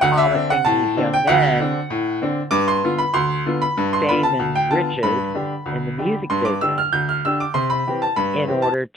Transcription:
X:1
M:2/4
L:1/16
Q:1/4=96
K:Gmix
V:1 name="Upright piano"
^f e2 f a3 g | ^f8 | d' c'2 b c'3 b- | b c' b a2 g a2 |
b8 | c' d' e' f' g' f' e' d' | c' b2 a b3 a |]
V:2 name="Upright piano" clef=bass
D,,2 [D,CD]2 A,,2 [D,CD]2 | D,,2 [D,CD]2 A,,2 [D,CD]2 | G,,2 [D,B,F]2 D,,2 [D,B,F]2 | G,,2 [D,B,F]2 D,,2 [D,B,F]2 |
G,,2 [D,DG]2 D,,2 [D,DG]2 | G,,2 [D,DG]2 D,,2 [D,DG]2 | C,2 [E,CG]2 G,,2 [E,CG]2 |]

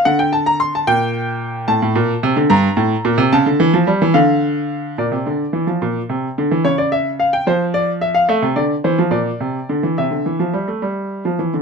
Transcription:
X:1
M:6/8
L:1/16
Q:3/8=73
K:Dphr
V:1 name="Grand piano"
^f g a b c' a g6 | a6 b6 | a6 f6 | d12 |
^c d =e2 f g =c2 d2 e f | [K:Cmix] e2 d2 c2 d6 | e8- e2 z2 |]
V:2 name="Grand piano" clef=bass
D,6 B,,6 | A,, A,, B,,2 C, D, G,,2 A,,2 B,, C, | ^C, D, =E, F, G, E, D,6 | B,, C, D,2 =E, F, B,,2 C,2 D, E, |
^C,6 F,6 | [K:Cmix] A, C, D,2 E, F, B,,2 C,2 D, E, | C, D, E, F, G, A, G,3 F, E, D, |]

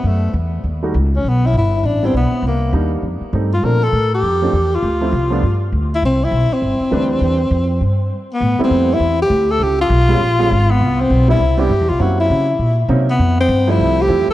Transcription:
X:1
M:4/4
L:1/8
Q:"Swing" 1/4=201
K:C
V:1 name="Tenor saxophone"
A,2 z4 z ^C | B, E E2 D C B,2 | _B,2 z4 z F | _B A2 G4 F- |
F4- F z2 E | C E2 C4- C- | C6 z B,- | B, C2 E2 G2 A |
G F6 _C- | _C =C2 E2 G2 F | ^F E4 z2 B,- | B, C2 E2 G2 A |]
V:2 name="Upright piano"
z4 z [G,A,^D^F] z2 | z4 z [G,B,DE] z2 | z2 [G,_B,D_E]2 z2 [G,A,CE] z | [F,A,CD] z4 [F,A,CD] z2 |
z [F,A,CE] z [F,A,B,D] z4 | z6 [E,G,DB]2- | [E,G,DB] z6 z | z [G,A,B,CE]3 z4 |
z3 [G,_A,_C_DF] z [G,A,CDF] z2 | z3 [G,B,CDE] z [G,B,CDE] z2 | [^F,^A,^B,^CE]3 z3 [F,A,B,C_E] z | z3 [F,G,A,CE]3 [F,G,A,CE] z |]
V:3 name="Upright bass" clef=bass
^F,,2 E,,2 ^D,,2 ^C,,2 | B,,,2 G,,,2 A,,,2 B,,, z | C,,2 _E,,2 F,, z G,,2 | _B,,2 A,,2 F,,2 E,,2 |
D,,2 C,,2 G,,2 D,,2 | C,,2 B,,, z G,,, z D,,2 | E,,2 F,,2 G,,2 z2 | A,, z F,,2 E,,2 D,,2 |
_D,,2 _C,,2 _B,,,2 _A,,,2 | C,,2 B,,,2 C,,2 (3G,, E,, C,, | ^F,,2 ^C,2 ^A,,2 ^B,,2 | F,,2 G,,2 C,,2 E,, z |]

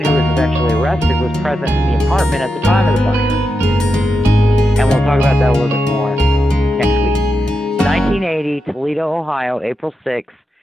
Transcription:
X:1
M:4/4
L:1/16
Q:"Swing 16ths" 1/4=93
K:F#
V:1 name="Clean electric guitar"
A2 z c2 z A z3 G3 z3 | A2 z B2 z A z3 G3 z3 | G2 z c2 z A z3 G3 z3 | F2 z12 z2 |]
V:2 name="Grand piano"
[DFe]16 | [A,B,Ag]12- [A,B,Ag]2 [Dce]2- | [Dce]12- [Dce]2 z2 | [CAf]2 z12 z2 |]
V:3 name="Steel-string acoustic guitar"
[D,A]2 D2 E2 A2 F,2 E2 G A E2 | [G,,A]2 B,2 D2 G A G,2 D2 G A C,2 | [C,G]2 C2 D2 G2 G,2 D2 G2 D2 | [F,CFA]2 z12 z2 |]
V:4 name="Upright bass" clef=bass
D,,6 D,,3 z C,,4 z2 | G,,,4- G,,, z F,,,4 G,,,4 C,,2- | C,,2 z4 C,,3 z B,,,4 z2 | F,,,2 z12 z2 |]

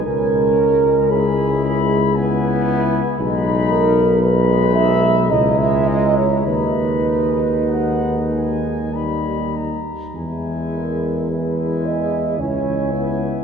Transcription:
X:1
M:3/4
L:1/16
Q:1/4=55
K:G#m
V:1 name="Trumpet section"
g2 a2 b2 b2 g4 | b4 b4 a4 | b4 f2 g2 b2 a2 | g4 g4 g4 |]
V:2 name="French horn section"
A4 G6 z2 | z2 A2 B2 e2 d e d c | B8 z4 | z2 A2 B2 d2 c4 |]
V:3 name="Trombone section"
C4 E4 E4 | D4 D4 E4 | D8 D2 z2 | E4 E4 E4 |]
V:4 name="Trombone" clef=bass
G,8 B,4 | G,4 G,4 G,4 | G,8 =G,2 z2 | G,4 G,4 C2 B,2 |]
V:5 name="Tuba" clef=bass
C,,12 | B,,,8 C,,4 | D,,8- D,,2 z2 | E,,8 C,,4 |]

